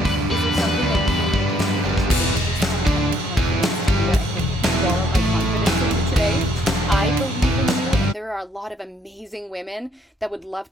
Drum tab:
CC |----------------|x-x-x-x-x-x-x-x-|x-x-x-x-x-x-x-x-|x-x-x-x-x-x-x-x-|
HH |o---o---o---o---|----------------|----------------|----------------|
SD |----o-------o---|----o-------o---|----o-------o---|---oo-------o---|
BD |o------oo-o----o|o-----o---o---o-|o-------o-------|o-----o---o---o-|